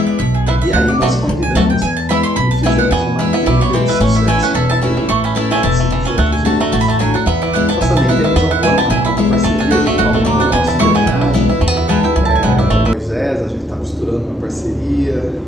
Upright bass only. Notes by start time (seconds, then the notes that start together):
0.20 B1
0.73 D2
1.00 B1
1.28 C#2
1.55 D2
1.82 E2
2.37 B1
2.91 E2
3.46 B1
4.00 A1
4.54 E1
5.09 A1
5.64 E1
6.18 D2
6.72 A1
7.26 E2
7.81 B1
8.36 E2
8.90 B1
9.44 D2
9.99 A1
10.53 E2
11.06 B1
11.61 E2
12.16 C#2
12.43 B1
12.70 A1